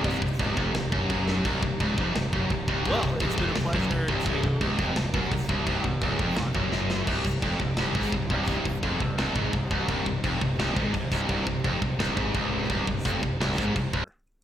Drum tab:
CC |x-x-x-x-|x-x-x-x-|x-x-x-x-|x-x-x-x-|
SD |----o--o|----o---|----o---|----o---|
BD |oooo-oo-|oooo-ooo|oooo-ooo|oooo-ooo|

CC |x-x-x---|x-x-x-x-|x-x-x-x-|x-x-x-x-|
SD |----o-oo|----o---|----o---|----o---|
BD |oooo-o--|oooo-ooo|oooo-ooo|oooo-ooo|

CC |x-x-x-x-|x-x-x-x-|
SD |----o---|----o---|
BD |oooo-oo-|oooo-ooo|